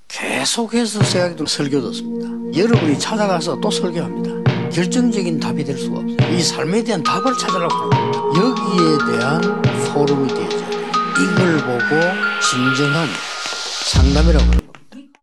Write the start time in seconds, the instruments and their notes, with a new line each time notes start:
0.15 ambient pad F3 A#3 A#4
1.01 snare
2.73 snare
4.46 snare
6.19 snare
7.05 ambient pad F3 A#3 A#4, synth texture G#4, synth bell D#6, closed hi-hat, riser
7.27 closed hi-hat
7.48 synth bell C#6, closed hi-hat
7.70 synth bell B5, closed hi-hat
7.92 synth bell A#5, snare, closed hi-hat
8.13 closed hi-hat
8.35 synth bell C#6, closed hi-hat
8.56 closed hi-hat
8.78 synth bell D#6, closed hi-hat
8.99 synth bell F6, closed hi-hat
9.21 closed hi-hat
9.43 closed hi-hat
9.64 snare, closed hi-hat
9.86 closed hi-hat
10.07 closed hi-hat
10.29 closed hi-hat
10.51 ambient pad G#3, closed hi-hat
10.72 closed hi-hat
10.94 synth bell D#6, closed hi-hat
11.15 synth bell F6, closed hi-hat
11.37 snare, closed hi-hat
11.58 closed hi-hat
11.80 synth bell F#6, closed hi-hat
12.02 closed hi-hat
12.23 synth bell F6
12.45 synth bell D#6
12.66 synth bell F6
13.53 high tom
13.66 high tom
13.87 mid tom
13.96 sub bass A#1, ambient pad F3 A#3 A#4, kick, closed hi-hat
14.17 closed hi-hat
14.39 closed hi-hat